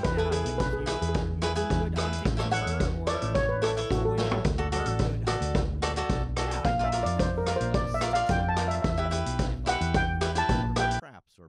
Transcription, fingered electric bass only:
\new Staff \with { instrumentName = "Fingered electric bass" } { \clef bass \time 4/4 \key e \dorian \tempo 4 = 109 e,8. b,,4 e,4~ e,16 e,4 | a,,8. e,4 a,,4~ a,,16 a,,4 | d,8. a,,4 d,4~ d,16 b,,4 | bes,,8. f,4 bes,,4~ bes,,16 f,4 |
e,8. b,,4 e,4~ e,16 bes,,4 | }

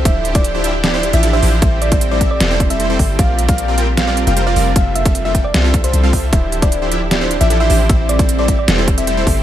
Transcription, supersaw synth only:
\new Staff \with { instrumentName = "Supersaw synth" } { \time 4/4 \key d \minor \tempo 4 = 153 <f d' e' g' c''>8. <f d' e' g' c''>8 <f d' e' g' c''>16 <f d' e' g' e''>16 r16 <f d' e' g' d''>16 <f d' e' g' c''>8 <f d' e' g' e''>16 <f d' e' g' a'>16 <f d' e' g' c''>16 <f d' e' g' c''>8 | <g c' e' a' c''>8. <g c' e' a' c''>8 <g c' e' a' c''>16 <g c' e' a' e''>16 r16 <g c' e' a' d''>16 <g c' e' a' c''>8 <g c' e' a' e''>16 <g c' e' a' c''>16 <g c' e' a' c''>16 <g c' e' a' c''>8 | <g c' f' bes' d''>8. <g c' f' bes' d''>8 <g c' f' bes' d''>16 <g c' f' bes' g''>16 r16 <g c' f' bes' f''>16 <g c' f' bes' d''>8 <g c' f' bes' g''>16 <g c' f' bes' c''>16 <g c' f' bes' d''>16 <g c' f' bes' d''>8 | <g c' f' a' e''>8. <g c' f' a' e''>8 <g c' f' a' e''>16 <g c' f' a' g''>16 r16 <g c' f' a' f''>16 <g c' f' a' e''>8 <g c' f' a' e''>8 <g c' f' a' f''>16 <g c' f' a' e''>8 |
<f d' e' g' c''>8. <f d' e' g' c''>8 <f d' e' g' c''>16 <f d' e' g' e''>16 r16 <f d' e' g' d''>16 <f d' e' g' c''>8 <f d' e' g' e''>16 <f d' e' g' a'>16 <f d' e' g' c''>16 <f d' e' g' c''>8 | <g c' e' a' c''>8. <g c' e' a' c''>8 <g c' e' a' c''>16 <c' e' a' e''>16 r16 <g c' e' a' d''>16 <g c' e' a' c''>8 <g c' e' a' e''>16 <g c' e' a' c''>16 <g c' e' a' c''>16 <c' a'>8 | }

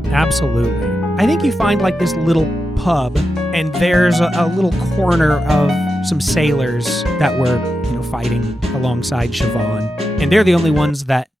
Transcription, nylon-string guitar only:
\new Staff \with { instrumentName = "Nylon-string guitar" } { \time 4/4 \key bes \minor \tempo 4 = 154 << { <dis gis cis'>4. <dis gis cis'>4. <dis gis cis'>8 r8 | <bes ees' aes'>8 r8 <bes ees' aes'>4 <aes d' fis'>2 | <ges des' f'>4 r8 <ges des' f'>4. <ges des' f'>4 | <a cis' dis'>4 <a cis' dis'>4 <a cis' dis'>4. r8 |
<aes des' ees'>4. <aes des' ees'>4. <aes des' ees'>4~ | <aes des' ees'>4 <aes des' ees'>8 r8 <aes des' ees'>2 | <aes des' f'>4 r8 <aes des' f'>4. <aes des' f'>4 | } \\ { b,2 fis,2 | f2 bes,2 | ees2 bes,2 | b,2 fis2 |
bes,2 f2 | bes,2 f2 | bes,2 f2 | } >> }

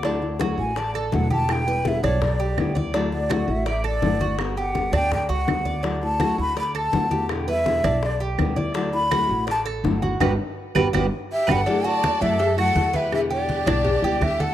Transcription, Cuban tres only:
\new Staff \with { instrumentName = "Cuban tres" } { \time 4/4 \key d \major \tempo 4 = 165 d'4 fis'4 d''8 a'4 g'8~ | g'8 b'4 d'4 g'4 d''8 | d'4 fis'4 d''8 a'4 fis'8~ | fis'8 g'4 d'4 fis'4 d''8 |
d'4 fis'4 d''8 a'4 g'8~ | g'8 b'4 d'4 g'4 d''8 | d'4 fis'4 d''8 a'4 fis'8 | <fis' g' b'>8 r4 <fis' g' b'>8 <fis' g' b'>8 r4 <fis' g' b'>8 |
d'8 fis'4 d''8 a'8 fis'4 b'8~ | b'8 g'4 d'4 g'4 a'8 | }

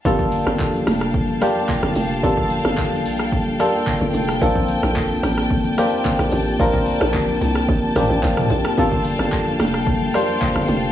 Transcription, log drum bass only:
\new Staff \with { instrumentName = "Log drum bass" } { \clef bass \time 4/4 \key g \minor \tempo 4 = 110 g,,8. g,,8. f,,4 r8. g,,16 f,,8 | g,,8. g,,8. bes,,4 r8. g,,16 f,,8 | bes,,8. bes,,8. a,,4 r8. bes,,16 a,,8 | bes,,8. bes,,8. c,8 bes,,16 r16 a,,16 a,,16 bes,,16 r16 bes,,16 r16 |
g,,8. g,,8. f,,4 r8. g,,16 f,,8 | }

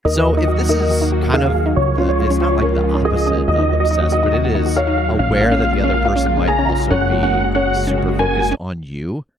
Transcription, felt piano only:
\new Staff \with { instrumentName = "Felt piano" } { \time 4/4 \key ees \minor \tempo 4 = 140 bes'4. bes'4. aes'4~ | aes'8 f'4. bes'4 aes'4 | ees''4. ees''4. des''4~ | des''8 f''4. f''4 aes''4 |
des''4. des''4. bes'4 | }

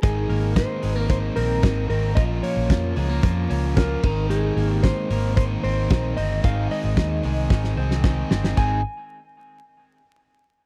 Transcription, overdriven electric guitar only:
\new Staff \with { instrumentName = "Overdriven electric guitar" } { \time 4/4 \key aes \major \tempo 4 = 112 <aes, ees aes c' ees' bes'>4. <aes c' ees' bes'>4 <aes c' ees' bes'>8 <aes c' ees' bes'>8 <aes c' ees' bes'>8 | <bes, f bes des' f' bes'>4. <bes des' f' bes'>4 <bes des' f' bes'>8 <bes des' f' bes'>8 <aes c' ees' bes'>8 | <aes, ees aes c' ees' bes'>4. <aes c' ees' bes'>4 <aes c' ees' bes'>8 <aes c' ees' bes'>8 <aes c' ees' bes'>8 | <aes, ees aes c' ees' aes'>4. <aes c' ees' aes'>4 <aes c' ees' aes'>8 <aes c' ees' aes'>8 <aes c' ees' aes'>8 |
<aes, ees aes c' ees' aes'>8 r2. r8 | }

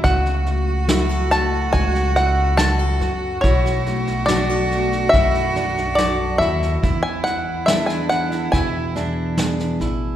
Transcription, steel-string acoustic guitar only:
\new Staff \with { instrumentName = "Steel-string acoustic guitar" } { \time 4/4 \key fis \minor \tempo 4 = 71 << { <a fis'>8 a8 fis'16 a'16 a4 cis'8 fis'16 a'8. | r8 a8 fis'16 a'16 a4 d'8 a'4 | r8 e'8 gis'8 e'4 gis'8 gis'4 | } \\ { cis4 fis4 cis4 fis4 | b,4 fis4 fis,4 fis4 | e4 b4 b,4 b4 | } >> }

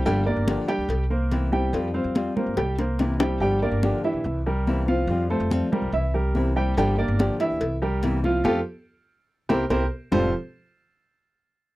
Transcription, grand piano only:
\new Staff \with { instrumentName = "Grand piano" } { \time 4/4 \key f \major \tempo 4 = 143 <g g' g''>8 <bes bes' d''>4 <g g' g''>4 <bes bes' c''>4 <g g' g''>8~ | <g g' g''>8 <c' c'' f''>4 <bes bes' c''>8 <g g' g''>8 <bes bes' c''>4 <g g' g''>8 | <g g' g''>8 <bes bes' d''>4 <e e' e''>4 <g g' bes'>4 <f f' f''>8~ | <f f' f''>8 <a a' c''>4 <g g' bes'>8 <e e' e''>8 <g g' bes'>4 <g g' g''>8 |
<g g' g''>8 <bes bes' d''>4 <e e' e''>4 <g g' bes'>4 <f f' f''>8 | <f' g' a'>8 r2 <g' bes' c''>8 <g' bes' c''>8 r8 | <f c' f' g' a' c''>8 r2. r8 | }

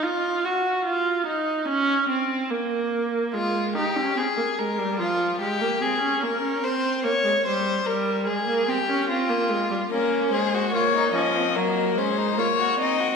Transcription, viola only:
\new Staff \with { instrumentName = "Viola" } { \time 4/4 \key f \phrygian \tempo 4 = 73 f'8 ges'8 f'8 ees'8 des'8 c'8 bes4 | aes8 ees'16 des'16 c'16 bes16 aes16 g16 f8 aes16 bes16 c'16 des'16 bes16 des'16 | c'8 bes16 aes16 g8 g8 aes16 bes16 c'16 des'16 c'16 bes16 aes16 g16 | bes8 aes8 bes8 f8 ges8 aes8 bes8 c'8 | }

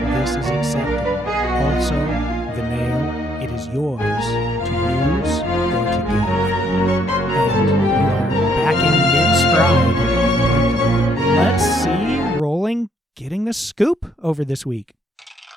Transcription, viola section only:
\new Staff \with { instrumentName = "Viola section" } { \time 3/4 \key ees \minor \tempo 4 = 145 << { r2. | r2. | r2. | \key bes \minor r8 aes8 bes4 f4 |
des8 ees8 f4 f8 aes8 | des'16 ges'16 des'16 ges'16 des'16 ges'16 des'16 ges'16 des'16 ges'16 des'16 ges'16 | c'16 e'16 c'16 e'16 c'16 e'16 c'16 e'16 c'16 e'16 c'16 e'16 | c'16 f'16 c'16 f'16 c'16 f'16 c'16 f'16 c'16 f'16 c'16 f'16 |
des'16 f'16 des'16 f'16 des'16 f'16 des'16 f'16 des'16 f'16 des'16 f'16 | des'4 ees'4 ees'4 | } \\ { ces'4 bes4 d'4 | b2 bes4 | bes2~ bes8 r8 | r2. |
r2. | ges16 bes16 ges16 bes16 ges16 bes16 ges16 bes16 ges16 bes16 ges16 bes16 | g16 bes16 g16 bes16 g16 bes16 g16 bes16 g16 bes16 g16 bes16 | f16 a16 f16 a16 f16 a16 f16 a16 f16 a16 f16 a16 |
f16 bes16 f16 bes16 f16 bes16 f16 bes16 f16 bes16 f16 bes16 | bes4 c'4 a8 ges8 | } >> }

